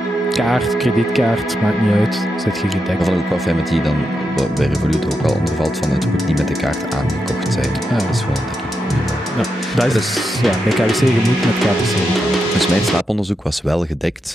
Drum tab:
HH |----------------|----------------|----------------|x-x-x-x-x-x-x-x-|
SD |----------------|----------------|----------------|----------------|
T2 |----------------|----------------|----------------|--o------o------|

HH |x-x-x-x-x-x-x-x-|x-x-x-x-x-x-x-x-|x-x-x-x-x-x-x-x-|x-x-x-x-x-x-x-x-|
SD |----------------|----------------|----------------|o--o--o-o-----o-|
T2 |--o----------o--|--o------o------|--o----------o--|--o------o------|

HH |x-x-x-x-x-x-x-x-|
SD |o-----o-o--o--o-|
T2 |--o----------o--|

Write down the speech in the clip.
kaart, kredietkaart, maakt niet uit. Zet je gedekt. Dat vond ik ook wel fijn met die dan bij Revolut er ook wel onder valt van het moet niet met de kaart aangekocht zijn. Ah, ja. Dat is gewoon een dekking, in ieder geval. Nou, dat is, Ja, dus- ja, bij KBC, je moet met KBC betaald hebben. Dus mijn slaaponderzoek was wel gedekt.